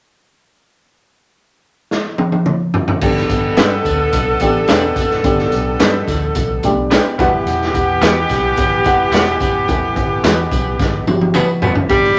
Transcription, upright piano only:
3.02 3.81 B3 medium
3.02 3.81 D4 medium
3.02 3.81 G4 medium
4.42 5.01 B3 medium
4.42 5.01 D4 medium
4.42 5.01 G4 medium
5.24 6.03 B3 medium
5.24 6.03 D4 medium
5.24 6.03 G4 medium
6.64 6.70 A3 medium
6.64 7.19 D4 medium
6.64 7.20 G4 medium
6.70 7.22 B3 medium
7.19 8.08 G3 medium
7.19 8.08 E4 medium
7.19 8.08 F#5 medium
8.86 9.44 G3 medium
8.86 9.45 E4 medium
8.86 9.45 F#5 medium
9.68 10.47 G3 medium
9.68 10.47 E4 medium
9.68 10.47 A4 medium
11.07 11.13 F#3 medium
11.07 11.66 E4 medium
11.07 11.66 F#4 medium
11.13 11.69 G3 medium
11.89 12.18 B3 medium
11.89 12.18 D4 medium
11.89 12.18 G4 medium

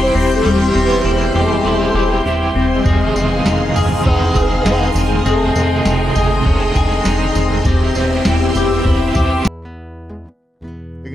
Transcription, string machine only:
0.00 2.81 G4 medium
0.00 2.81 C5 medium
0.00 2.81 G5 medium
0.00 7.60 C6 medium
2.86 7.61 G#4 medium
2.86 7.62 D#5 medium
2.86 5.23 F5 medium
5.26 7.63 G5 medium
7.65 9.48 G4 medium
7.65 9.48 C5 medium
7.65 9.48 E5 medium
7.65 9.48 C6 loud

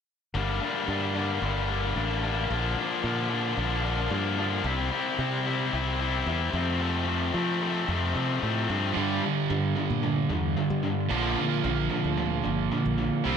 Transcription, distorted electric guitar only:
0.34 0.59 G2 medium
0.34 0.59 D3 medium
0.34 0.60 G3 medium
0.34 0.61 A#3 medium
0.34 0.62 D4 medium
0.60 0.87 G2 medium
0.60 0.87 D3 medium
0.60 0.88 G3 medium
0.60 0.89 A#3 medium
0.60 0.89 D4 medium
0.88 1.13 G2 medium
0.88 1.14 D3 medium
0.88 1.14 G3 medium
0.88 1.15 A#3 medium
0.88 1.16 D4 medium
1.15 1.40 G2 medium
1.15 1.41 D3 medium
1.15 1.42 G3 medium
1.15 1.42 A#3 medium
1.15 1.43 D4 medium
1.42 1.67 G2 medium
1.42 1.68 D3 medium
1.42 1.68 G3 medium
1.42 1.69 A#3 medium
1.42 1.69 D4 medium
1.68 1.94 G2 medium
1.68 1.95 D3 medium
1.68 1.96 G3 medium
1.68 1.96 A#3 medium
1.68 1.96 D4 medium
1.95 2.21 G2 medium
1.95 2.22 D3 medium
1.95 2.22 G3 medium
1.95 2.23 A#3 medium
1.95 2.23 D4 loud
2.22 2.48 G2 medium
2.22 2.48 D3 medium
2.22 2.49 G3 medium
2.22 2.49 A#3 medium
2.22 2.49 D4 medium
2.50 2.75 A#2 medium
2.50 2.76 D3 medium
2.50 2.76 F3 medium
2.50 2.77 A#3 loud
2.50 2.77 D4 medium
2.77 3.02 A#2 medium
2.77 3.03 D3 medium
2.77 3.03 F3 medium
2.77 3.03 A#3 medium
2.77 3.04 D4 medium
3.03 3.29 A#2 medium
3.03 3.29 D3 medium
3.03 3.29 F3 medium
3.03 3.30 A#3 medium
3.03 3.30 D4 medium
3.30 3.56 A#2 medium
3.30 3.57 D3 medium
3.30 3.57 F3 medium
3.30 3.57 A#3 medium
3.30 3.57 D4 medium
3.57 3.82 A#2 medium
3.57 3.83 D3 medium
3.57 3.83 F3 medium
3.57 3.83 A#3 medium
3.57 3.84 D4 loud
3.83 4.09 A#2 medium
3.83 4.09 D3 medium
3.83 4.10 F3 medium
3.83 4.10 A#3 medium
3.83 4.11 D4 medium
4.10 4.36 A#2 medium
4.10 4.36 D3 medium
4.10 4.37 F3 medium
4.10 4.38 A#3 loud
4.10 4.38 D4 loud
4.37 4.63 A#2 medium
4.37 4.63 D3 medium
4.37 4.63 F3 medium
4.37 4.64 A#3 medium
4.37 4.64 D4 medium
4.64 4.89 C3 medium
4.64 4.90 G3 medium
4.64 4.92 C4 medium
4.64 4.91 E4 medium
4.91 5.17 C3 medium
4.91 5.18 G3 medium
4.91 5.18 C4 medium
4.91 5.18 E4 medium
5.18 5.44 C3 medium
5.18 5.45 G3 medium
5.18 5.46 C4 medium
5.18 5.46 E4 medium
5.46 5.71 C3 medium
5.46 5.72 G3 medium
5.46 5.72 C4 medium
5.46 5.73 E4 medium
5.72 5.98 C3 medium
5.72 5.99 G3 medium
5.72 5.99 C4 loud
5.72 6.00 E4 loud
6.00 6.25 C3 medium
6.00 6.26 G3 medium
6.00 6.27 C4 medium
6.00 6.27 E4 medium
6.27 6.52 C3 medium
6.27 6.52 G3 loud
6.27 6.52 C4 loud
6.27 6.53 E4 medium
6.54 6.79 F2 medium
6.54 6.80 C3 medium
6.54 6.80 F3 medium
6.54 6.80 A3 medium
6.54 6.81 C4 loud
6.80 7.06 F2 medium
6.80 7.06 C3 medium
6.80 7.07 F3 medium
6.80 7.06 A3 loud
6.80 7.07 C4 medium
7.07 7.32 F2 medium
7.07 7.32 C3 medium
7.07 7.32 F3 medium
7.07 7.33 A3 medium
7.07 7.33 C4 medium
7.33 7.59 F2 medium
7.33 7.59 C3 medium
7.33 7.60 F3 medium
7.33 7.60 A3 medium
7.33 7.61 C4 medium
7.60 7.86 F2 medium
7.60 7.87 C3 medium
7.60 7.87 F3 medium
7.60 7.88 A3 medium
7.60 7.88 C4 medium
7.87 8.13 F2 medium
7.87 8.14 C3 medium
7.87 8.14 F3 loud
7.87 8.15 A3 medium
7.87 8.15 C4 loud
8.14 8.40 F2 medium
8.14 8.41 C3 medium
8.14 8.42 F3 medium
8.14 8.42 A3 medium
8.14 8.42 C4 medium
8.42 8.68 F2 medium
8.42 8.69 C3 medium
8.42 8.70 F3 medium
8.42 8.69 A3 loud
8.42 8.70 C4 loud
8.70 8.94 F2 medium
8.70 8.94 C3 medium
8.70 8.95 F3 medium
8.70 8.95 A3 medium
8.70 8.95 C4 medium
8.96 9.21 G2 medium
8.96 9.21 D3 medium
8.96 9.21 G3 medium
9.23 9.46 G2 medium
9.23 9.47 D3 medium
9.50 9.73 G2 medium
9.50 9.73 D3 medium
9.76 10.00 G2 medium
9.76 10.00 D3 medium
10.03 10.27 G2 medium
10.03 10.27 D3 medium
10.29 10.53 G2 medium
10.29 10.54 D3 medium
10.57 10.81 G2 medium
10.57 10.81 D3 medium
10.83 11.07 G2 medium
10.83 11.07 D3 medium
11.09 11.35 A#2 medium
11.09 11.35 D3 medium
11.09 11.35 F3 medium
11.37 11.61 A#2 medium
11.37 11.61 D3 medium
11.64 11.88 A#2 medium
11.64 11.88 D3 medium
11.90 12.14 A#2 medium
11.90 12.15 D3 medium
12.17 12.41 A#2 medium
12.17 12.42 D3 medium
12.43 12.68 A#2 medium
12.43 12.68 D3 medium
12.71 12.95 A#2 medium
12.71 12.96 D3 medium
12.98 13.22 A#2 medium
12.98 13.22 D3 medium
13.24 13.37 C3 medium
13.24 13.37 G3 medium
13.24 13.37 C4 medium

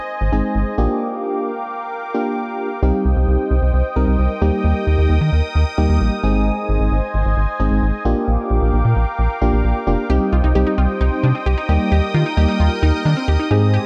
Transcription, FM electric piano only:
0.33 0.78 G#3 medium
0.33 0.78 C4 medium
0.33 0.78 D#4 medium
0.33 0.78 G#4 medium
0.78 1.51 A#3 medium
0.78 1.51 D4 medium
0.78 1.51 F4 medium
0.78 1.51 G4 loud
2.14 2.68 A#3 medium
2.14 2.68 D4 medium
2.14 2.68 F4 medium
2.14 2.68 G4 medium
2.83 3.55 G3 medium
2.83 3.55 C4 medium
2.83 3.55 D#4 medium
2.83 3.55 G4 medium
3.96 4.32 G3 medium
3.96 4.32 C4 medium
3.96 4.32 D#4 medium
3.96 4.32 A#4 medium
4.42 5.14 G3 medium
4.42 5.14 A#3 medium
4.42 5.14 D#4 medium
4.42 5.14 G4 medium
5.78 6.14 G3 medium
5.78 6.14 A#3 medium
5.78 6.14 D#4 medium
5.78 6.14 G4 medium
6.23 6.96 G#3 medium
6.23 6.96 C4 medium
6.23 6.96 D#4 medium
6.23 6.96 G#4 loud
7.60 7.96 G#3 medium
7.60 7.96 C4 medium
7.60 7.96 D#4 medium
7.60 7.96 G#4 medium
8.05 8.78 A#3 medium
8.05 8.78 D4 medium
8.05 8.78 F4 medium
8.05 8.78 G4 loud
9.42 9.78 A#3 medium
9.42 9.78 D4 medium
9.42 9.78 F4 medium
9.42 9.78 G4 medium
9.87 10.05 A#3 medium
9.87 10.05 D4 medium
9.87 10.05 F4 medium
9.87 10.05 G4 medium
10.10 10.46 G3 medium
10.10 10.46 C4 medium
10.10 10.46 D#4 medium
10.10 10.46 G4 medium
10.55 11.27 G3 medium
10.55 11.27 C4 medium
10.55 11.27 D#4 medium
10.55 11.27 G4 medium
11.69 12.23 G3 medium
11.69 12.23 A#3 medium
11.69 12.23 D#4 medium
11.69 12.23 G4 loud
12.37 13.09 G3 medium
12.37 13.09 A#3 medium
12.37 13.09 D#4 medium
12.37 13.09 G4 loud
13.51 13.85 G#3 medium
13.51 13.85 C4 medium
13.51 13.85 D#4 medium
13.51 13.85 G#4 loud

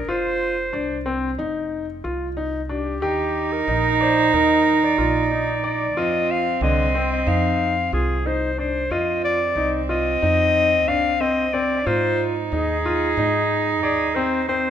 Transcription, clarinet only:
0.00 0.11 A#4 medium
0.09 1.07 C5 medium
2.71 3.54 G4 medium
3.52 4.04 A#4 medium
4.02 4.36 C5 medium
4.34 4.86 A#4 medium
4.84 4.99 D5 medium
4.99 6.00 D5 medium
5.99 6.32 D#5 medium
6.31 6.62 F5 medium
6.63 7.08 D#5 medium
7.12 7.29 D#5 medium
7.28 7.92 F5 medium
7.93 8.28 G#4 medium
8.27 8.59 C5 medium
8.59 8.93 C5 medium
8.91 9.24 D#5 medium
9.24 9.73 D5 medium
9.90 10.90 D#5 medium
10.88 11.22 F5 medium
11.21 11.55 D#5 medium
11.53 11.88 D5 medium
11.86 12.25 C5 medium
12.52 13.79 G#4 medium
13.82 14.17 G#4 medium
14.15 14.48 C5 medium
14.48 14.70 C5 medium

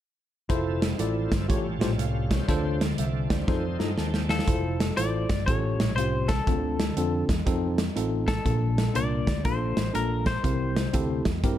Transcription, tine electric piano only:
0.49 0.82 E4 loud
0.49 0.82 F4 medium
0.49 0.82 A4 medium
0.49 0.82 C5 loud
0.98 1.31 E4 medium
0.98 1.32 F4 medium
0.98 1.32 A4 medium
0.98 1.32 D5 medium
1.48 2.27 A2 medium
1.48 1.65 F4 medium
1.48 1.65 G4 medium
1.48 1.66 A4 medium
1.48 1.66 C#5 medium
1.80 1.90 F4 medium
1.80 1.90 G4 medium
1.80 1.90 A4 medium
1.80 1.91 C5 medium
1.99 2.29 F5 medium
2.32 2.79 C#5 medium
2.48 3.26 D3 medium
2.48 2.81 D4 medium
2.48 2.81 F4 medium
2.48 2.81 A4 medium
2.48 2.82 C5 loud
2.99 3.29 E5 medium
3.30 3.78 D5 medium
3.47 3.64 D#4 medium
3.47 3.64 F4 medium
3.47 3.65 A4 medium
3.47 3.65 C5 medium
3.79 3.89 D#4 medium
3.79 3.89 F4 medium
3.79 3.89 A4 medium
3.79 3.89 D#5 medium
3.98 4.28 A5 medium
4.30 4.77 F5 medium
4.47 4.80 E4 medium
4.47 4.80 F4 medium
4.47 4.80 A4 medium
4.47 4.80 C5 medium
4.97 5.29 E4 medium
4.97 5.30 F4 medium
4.97 5.30 A4 medium
4.97 5.30 C5 medium
5.48 6.25 A2 medium
5.48 5.80 C#4 medium
5.48 5.80 F4 medium
5.48 5.80 G4 medium
5.48 5.80 A4 medium
5.98 6.29 C#4 medium
5.98 6.30 F4 medium
5.98 6.30 G4 medium
5.98 6.30 C5 medium
6.48 7.25 D3 medium
6.48 6.79 C4 medium
6.48 6.79 D4 medium
6.48 6.80 F4 medium
6.48 6.80 A4 medium
6.97 7.29 C4 medium
6.97 7.29 D4 medium
6.97 7.29 F4 medium
6.97 7.30 A4 medium
7.46 7.78 C4 medium
7.46 7.78 D#4 medium
7.46 7.79 F4 medium
7.46 7.79 A4 loud
7.96 8.28 C4 medium
7.96 8.28 D#4 medium
7.96 8.28 F4 medium
7.96 8.29 A4 medium
8.45 9.23 A#2 medium
8.45 8.77 A#3 medium
8.45 8.78 D4 medium
8.45 8.78 F4 medium
8.45 8.78 A4 medium
8.94 9.27 A#3 medium
8.94 9.27 D4 medium
8.94 9.27 F4 medium
8.94 9.27 A#4 medium
9.44 9.77 A#3 medium
9.44 9.77 D4 medium
9.44 9.77 F4 medium
9.44 9.77 A4 medium
9.93 10.26 A#3 medium
9.93 10.26 D4 medium
9.93 10.26 F4 medium
9.93 10.27 A4 medium
10.44 11.22 C3 medium
10.44 10.76 C4 medium
10.44 10.76 E4 medium
10.44 10.76 G4 medium
10.44 10.77 A#4 medium
10.93 11.26 C4 medium
10.93 11.26 E4 medium
10.93 11.26 G4 medium
10.93 11.26 A4 medium
11.44 11.58 C4 medium
11.44 11.58 E4 medium
11.44 11.58 G4 medium
11.44 11.58 A#4 medium

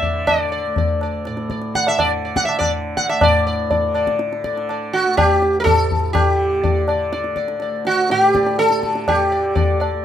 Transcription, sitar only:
0.00 0.25 D5 soft
0.00 0.29 E5 loud
0.27 0.51 D5 medium
0.52 0.75 D5 soft
0.78 1.00 D5 soft
1.03 1.25 D5 soft
1.27 1.49 D5 soft
1.51 1.73 D5 soft
1.75 1.88 F#5 loud
1.88 2.00 E5 medium
2.00 2.11 D5 medium
2.25 2.47 D5 soft
2.37 2.45 F#5 medium
2.45 2.58 E5 medium
2.59 2.71 D5 medium
2.97 3.09 F#5 medium
3.09 3.22 E5 medium
3.23 3.46 D5 medium
3.47 3.69 D5 soft
3.71 3.93 D5 soft
3.95 4.18 D5 soft
4.44 4.67 D5 soft
4.70 4.92 D5 soft
4.93 5.17 F#4 medium
5.17 5.56 G4 loud
5.60 5.64 A#4 medium
5.64 6.13 A4 loud
6.13 6.83 G4 medium
6.63 6.86 D5 soft
6.89 7.11 D5 soft
7.13 7.35 D5 soft
7.37 7.59 D5 soft
7.62 7.84 D5 soft
7.87 8.11 F#4 medium
8.11 8.23 F#4 loud
8.23 8.58 G4 loud
8.35 8.57 D5 soft
8.59 9.08 A4 loud
9.08 9.77 G4 medium
9.32 9.54 D5 soft
9.55 9.78 D5 soft
9.80 10.03 D5 soft

